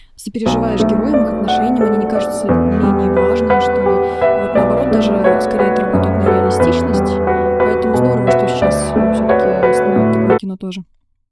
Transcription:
grand piano
0.46 B1
0.80 A3
1.14 D5
1.48 F#5
1.81 A4
2.15 D5
2.49 E2
2.83 G3
3.17 B4
3.50 B4 F#5
3.86 G4
4.21 B4 E5
4.55 B1 D5
4.91 A3
5.24 F#4 B4 C#5
5.59 F#4 B4
5.93 F#2
6.26 F#4 A4 B4
6.60 E2 B4
6.93 G3
7.27 F#4 B4
7.60 F#4 B4
7.94 B2
8.27 F#4 B4 E5
8.62 D2 D5
8.96 A3
9.29 F#4 B4 C#5
9.63 F#4 B4
9.96 A2
10.30 F#4 A4 B4

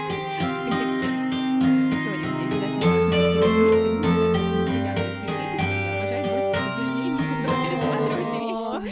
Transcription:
twelve-string acoustic guitar
Already playing: D#3 C5
0.10 G4
0.40 C3 F4
0.71 D#4
1.02 C3 C4
1.32 G4
1.61 D#3 F4
1.92 D#4
2.23 C3
2.51 G#4
2.81 F2 A4
3.12 D5
3.42 A3 C5
3.72 A#4
4.03 F2 A4
4.34 G4
4.66 G2 C4
4.96 A#4
5.28 D#3 G#4
5.58 G2 G4
5.92 D4
6.24 G3
6.53 C3 A#4
6.87 G4
7.18 D#3
7.48 C3 C5
7.81 D3
8.12 D#3

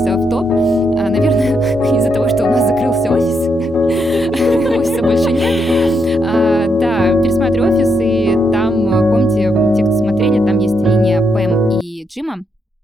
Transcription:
tine electric piano
Already playing: F#1 F#2 A#3 E4 G#4 D#5 F#5
0.49 A#3 E4 G#4 D#5
1.15 G#1 G#2 C#4 F#4 G#4 D#5
1.47 B4
1.63 C#5
1.80 C#4 F#4 G#4 C#5 D#5
2.11 D#5
2.28 E5
2.43 C#4 F#4 G#4 D#5 F#5
2.60 G#5
3.09 E2 E3 B3 E4 G#4 C#5
3.74 B3 E4 G#4 C#5
4.39 B3 E4 G#4 C#5
5.02 E2 E3 B3 E4 G#4 C#5
5.67 B3 E4 G#4 C#5
6.33 B3 E4 G#4 C#5
6.98 F#1 F#2 A#3 E4 F#4 C#5
7.61 A#3 E4 F#4 C#5
8.26 A#3 E4 F#4 G#4
8.91 G#1 G#2 G#3 D#4 F#4 C#5
9.54 G#3 D#4 F#4 D#5
10.20 G#3 D#4 F#4 B4
10.84 A1 A2 A3 E4 F#4 C#5
11.50 A3 E4 F#4 B4

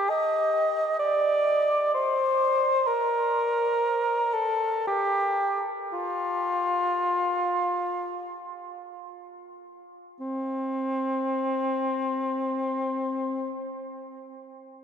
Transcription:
cor anglais
Already playing: G4
0.09 D#5
0.99 D5
1.94 C5
2.87 A#4
4.34 A4
4.87 G4
5.93 F4
10.20 C4

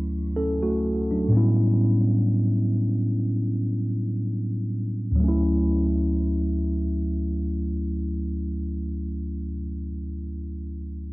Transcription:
tine electric piano
Already playing: D2 F#3 A3 C#4 E4
0.36 C#4 A4
0.63 A3 F#4
1.11 F#3 D4
1.28 A2 G3
1.33 B3 C#4
1.37 E4
5.12 D2
5.16 F#3
5.20 A3
5.24 C#4
5.29 E4

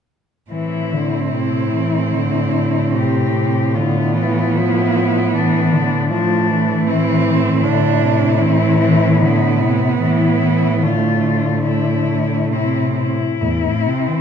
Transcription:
cello
0.51 A2 E3 C4 E4
0.93 D3
1.34 C3 E4
1.75 E3
2.16 D3
2.95 C3 G4
3.35 C3
3.75 D3 B3 F4
4.15 E3
4.55 F3 E4
5.34 E3 D4
5.72 D3
6.10 F3 A3 D4
6.48 E3
6.87 A2 C4 E4
7.26 E4
7.64 D3 D4
8.03 C3
8.42 E3 C4
8.81 C4
9.21 D3 B3
9.62 C3
10.01 A2 E3 E4
10.43 E3
10.83 D3 A3 F4
11.66 A3 E4
12.52 C3 C4 E4
12.97 E4
13.42 E2 A2 C4
13.64 A2
13.86 C3
14.09 E3

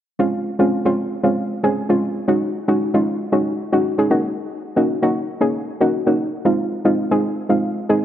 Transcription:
synth pluck
0.19 G#3 C4 C#4 F4
0.59 G#3 C4 C#4 F4
0.85 G#3 C4 C#4 F4
1.24 G#3 C4 C#4 F4
1.64 G#3 C4 C#4 G#4
1.89 G#3 C4 C#4 F4
2.28 G#3 C#4 D#4 F#4
2.68 G#3 C#4 D#4 F#4
2.94 G#3 C#4 D#4 F4
3.32 G#3 C#4 D#4 F#4
3.72 G#3 C#4 D#4 F#4
3.98 G#3 C#4 D#4 G#4
4.10 A#3 C#4 D#4 F#4
4.76 A#3 C#4 D#4 F#4
5.02 A#3 C#4 D#4 F#4
5.41 A#3 C#4 D#4 G#4
5.81 A#3 C#4 D#4 F#4
6.07 A#3 C#4 D#4 F#4
6.45 G#3 C4 D#4 F4
6.85 G#3 C4 D#4 F4
7.11 G#3 C4 D#4 G#4
7.49 G#3 C4 D#4 F4
7.89 G#3 C4 D#4 G#4

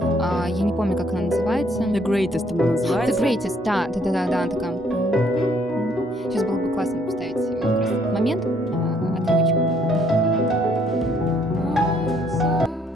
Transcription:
felt piano
Already playing: G#3
0.01 E2 C#5
0.31 B3
0.60 E4
0.90 B3
1.18 G#3
1.31 B4
1.46 A3
1.75 G#3
2.05 B3
2.33 G#3
2.59 B2 B4
2.89 F#4
3.01 C#5
3.18 D#4
3.45 F#4
3.74 B3
4.01 C#4
4.27 B3 D#5
4.56 F#4
4.85 B3
4.91 C#5
5.13 B2 B4
5.42 F#4
5.69 D#4
5.97 F#4
6.25 B3
6.37 A4
6.52 C#4
6.80 B3
7.07 F#4
7.36 B3
7.62 A2 C#5
7.90 B3
8.04 D#5
8.19 A4
8.46 B3
8.73 E3
9.01 F#3
9.27 E3 E5
9.56 B3
9.83 E3
9.89 D#5
10.09 A2 E5
10.39 B3
10.50 F#5
10.64 A4
10.93 B3
11.21 E3
11.50 F#3
11.76 E3 G#5
12.07 B3
12.33 E3
12.40 F#5
12.60 B2 E5

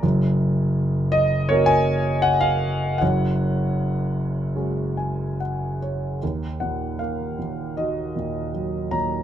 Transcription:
grand piano
0.03 F#1 F#2
1.12 D#5
1.49 A#3 C#4 F#4 A#4 C#5
1.66 G#5
2.22 F#5
2.41 F5
2.98 F#1 F#2 C#5 F#5
4.56 G#3 C#4 F#4
4.97 G#5
5.40 F#5
5.82 C#5
6.23 D#2
6.60 A#2 F#5
6.99 A#3 F5
7.39 A#2
7.77 D#3 F#4 D#5
8.16 A#2
8.54 F#3
8.91 A#2 C#5 A#5

